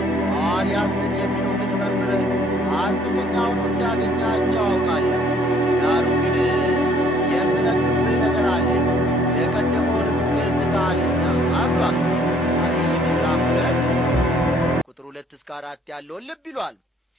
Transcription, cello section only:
0.00 8.70 G3 medium
0.00 8.68 B3 medium
0.00 14.81 D4 medium
0.00 2.02 E4 medium
1.74 12.25 F#4 medium
8.70 14.81 E2 medium
9.70 14.81 F#3 medium
10.79 14.81 C5 medium
12.40 14.81 E4 medium

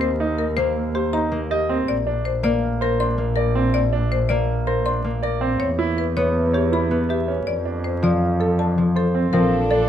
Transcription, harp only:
0.00 0.56 A#3 medium
0.57 1.30 A#3 medium
1.32 2.42 A#3 medium
2.43 3.17 A#3 medium
3.18 4.29 A#3 medium
4.30 5.03 A#3 medium
5.04 5.62 A#3 medium
6.16 6.90 B3 medium
6.91 7.48 B3 medium
8.02 8.77 F3 medium
8.78 9.32 F3 soft
9.33 9.88 F3 medium

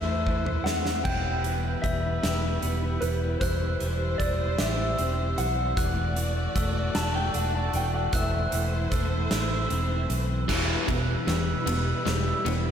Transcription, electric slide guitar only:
0.00 0.64 E5 medium
0.64 1.02 F#5 medium
1.04 1.86 G5 medium
1.82 2.58 E5 medium
3.01 3.40 B4 medium
3.40 4.22 C5 medium
4.18 4.59 D5 medium
4.58 5.38 E5 medium
5.38 6.91 F#5 medium
6.96 7.15 A5 medium
7.15 7.35 G5 medium
7.35 7.55 F#5 medium
7.55 7.75 A5 medium
7.76 7.94 G5 medium
7.95 8.12 F#5 medium
8.15 10.10 E5 medium

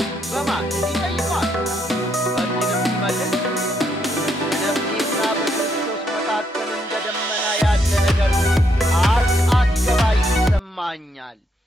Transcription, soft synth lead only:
0.83 0.91 D5 medium
0.95 1.02 D5 medium
1.42 1.50 E5 medium
1.54 1.62 E5 medium
2.14 2.59 D#5 medium
2.61 2.71 D#5 medium
2.73 3.09 F#5 medium
3.33 3.81 D#5 loud
4.64 4.72 D5 medium
5.59 5.67 D5 medium

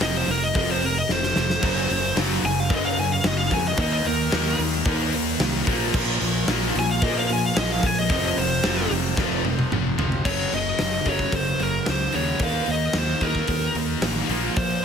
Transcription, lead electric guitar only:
0.02 0.17 D#5 medium
0.17 0.29 C5 loud
0.31 0.43 A#4 medium
0.44 0.55 D#5 medium
0.57 0.69 D#5 medium
0.71 0.83 C5 medium
0.85 0.97 A#4 medium
0.98 1.10 D#5 medium
1.12 2.15 C5 loud
2.45 2.60 G#5 medium
2.60 2.72 F5 medium
2.75 2.85 D#5 medium
2.85 2.98 F5 medium
2.99 3.12 G#5 medium
3.12 3.27 F5 loud
3.27 3.38 D#5 loud
3.38 3.51 F5 medium
3.54 3.66 G#5 medium
3.68 3.80 D#5 medium
3.81 3.91 D#5 medium
3.93 4.06 D#5 loud
4.06 4.58 A#4 loud
6.79 6.90 G#5 medium
6.91 7.03 F5 medium
7.03 7.16 D#5 medium
7.18 7.30 F5 medium
7.33 7.44 G#5 medium
7.45 7.57 F5 loud
7.58 7.70 D#5 loud
7.72 7.86 F5 medium
7.86 7.98 G#5 medium
7.99 8.11 D#5 loud
8.12 8.24 D#5 loud
8.25 8.38 D#5 loud
8.39 8.90 C5 loud
10.26 10.51 C#5 medium
10.55 11.09 D#5 medium
11.09 11.35 C#5 medium
11.36 11.62 C5 medium
11.63 11.89 A#4 medium
11.90 12.15 C5 medium
12.15 12.43 C#5 medium
12.43 12.70 F5 loud
12.71 12.98 D#5 medium
12.99 13.25 C5 loud
13.23 13.73 A#4 medium
14.58 14.83 C5 loud

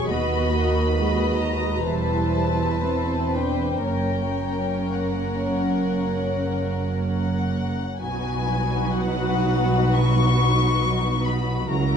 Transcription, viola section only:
0.09 0.53 B3 soft
0.09 1.87 F#4 soft
0.53 0.96 A#3 soft
0.96 1.87 G#3 soft
1.87 2.84 G3 soft
1.87 2.82 E4 soft
2.83 3.86 C4 soft
2.83 3.33 E4 soft
3.34 3.87 D4 soft
3.86 7.78 A#3 soft
3.86 7.81 C#4 soft
8.02 11.66 F#3 soft
8.02 11.66 D#4 soft
11.69 11.96 F#3 soft
11.69 11.96 E4 medium

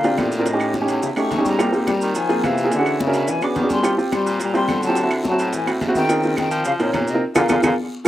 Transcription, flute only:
0.00 0.19 F5 medium
0.18 0.48 D5 medium
0.47 0.77 D#5 medium
0.75 1.03 C#5 medium
1.04 1.10 E5 loud
1.18 1.44 C#6 loud
1.47 1.72 A#5 loud
1.89 2.17 A#5 medium
2.16 2.46 G#5 loud
2.45 2.72 F5 medium
2.73 2.99 F#5 loud
3.02 3.31 E5 loud
3.29 3.45 G#5 loud
3.43 3.71 D6 medium
3.71 3.94 C6 loud
4.13 4.39 C6 medium
4.42 4.54 A#5 loud
4.56 4.82 C6 medium
4.85 5.10 A5 medium
5.28 5.52 A5 loud
5.56 5.67 G#5 medium
5.97 6.35 G5 loud
6.39 6.64 G5 loud
6.67 6.73 F5 loud
6.81 7.11 C#5 medium
7.09 7.23 D#5 medium
7.38 7.46 F5 medium
7.51 7.60 F5 medium
7.65 7.73 F5 medium

